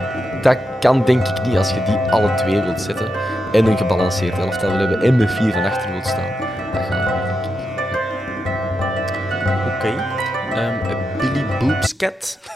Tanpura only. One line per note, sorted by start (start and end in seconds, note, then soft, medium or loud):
0.00 0.48 C2 medium
0.00 0.97 G2 medium
0.00 1.48 C3 medium
0.48 2.49 C2 medium
0.98 3.00 G2 medium
1.48 1.99 C3 medium
1.99 3.48 C3 medium
2.49 4.51 C2 medium
3.00 4.99 G2 medium
3.48 4.00 C3 medium
4.00 5.51 C3 medium
4.51 6.49 C2 medium
5.00 6.98 G2 medium
5.51 6.00 C3 medium
6.00 7.47 C3 medium
6.49 8.48 C2 medium
6.99 8.96 G2 medium
7.47 7.97 C3 medium
7.97 9.47 C3 medium
8.48 10.43 C2 medium
8.96 10.93 G2 medium
9.47 9.93 C3 medium
9.93 11.42 C3 medium
10.44 11.88 C2 medium
10.94 11.88 G2 medium
11.42 11.88 C3 medium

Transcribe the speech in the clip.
dat kan denk ik niet als je die alle twee wilt zetten en een gebalanceerd elftal wil hebben en met vier van achter wilt staan dat gaat niet meer, denk ik. Oké. Okay. Um, ehm, Billy Boopscat,